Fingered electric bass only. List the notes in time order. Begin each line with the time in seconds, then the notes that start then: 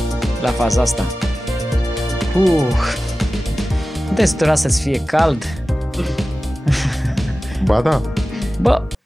0.00 A#1
0.23 A#1
0.48 A#1
0.73 A#1
0.98 A#1
1.22 A#1
1.47 A#1
1.60 A#2
1.72 A#1
1.97 A#1
2.22 A#1
2.47 A#1
2.71 A#1
2.96 A#1
3.21 G#1
3.46 G#1
3.58 G#1
3.70 D#2
3.95 D#2
4.20 D#2
4.45 D#2
4.70 D#2
4.94 D#2
5.19 D#2
5.44 D#2
5.56 A#1
5.69 C2
5.93 C2
6.18 C2
6.43 C2
6.68 C2
6.93 C2
7.17 C2
7.42 C2
7.55 C2
7.67 G#1
7.92 G#1
8.17 G#1
8.41 G#1
8.66 G#1
8.91 G#1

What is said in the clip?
la faza asta? Uh, destura să-ți fie cald? Ba da. Bă,